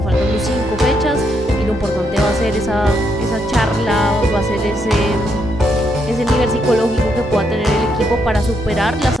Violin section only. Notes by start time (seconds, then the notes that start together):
0.12 A4 A5
1.49 G4 G5
2.87 B4 B5
5.61 A4 A5
8.01 G4 G5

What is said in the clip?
faltando cinco fechas y lo importante va a ser esa, esa charla, va a ser ese, ese nivel psicológico que pueda tener el equipo para superar las